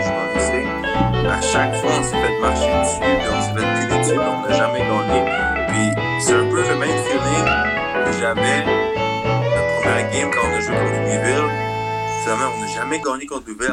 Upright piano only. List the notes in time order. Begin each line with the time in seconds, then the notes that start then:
0.35 A3 B3 C#4 E4 G4
1.53 A3 C4 D4 E4 F#4
2.42 A3 C4 D4 E4 F#4
3.90 A3 C4 D4 F4 A4
5.08 A3 B3 C#4 E4 G4
6.26 G#3 B3 D4 E4 F#4
7.34 G#3 B3 D4 E4 F#4
7.94 G#3 B3 D4 E4 F#4
8.65 A3 B3 C#4 E4 G4
9.83 G#3 B3 D4 E4 F#4
10.67 A2 A3
10.73 B3 C#4
10.78 G4
11.03 B4
11.10 E5
11.18 G5
11.28 B5
11.37 E6
11.48 G6
11.60 B6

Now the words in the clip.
je joue contre NC State, à chaque fois, on s'est fait marcher dessus, puis on s'est fait piler dessus, puis on n'a jamais gagné. Puis c'est un peu le même feeling que j'avais notre première game quand on a joué contre Louisville. C'est vraiment, on n'a jamais gagné contre Louisville.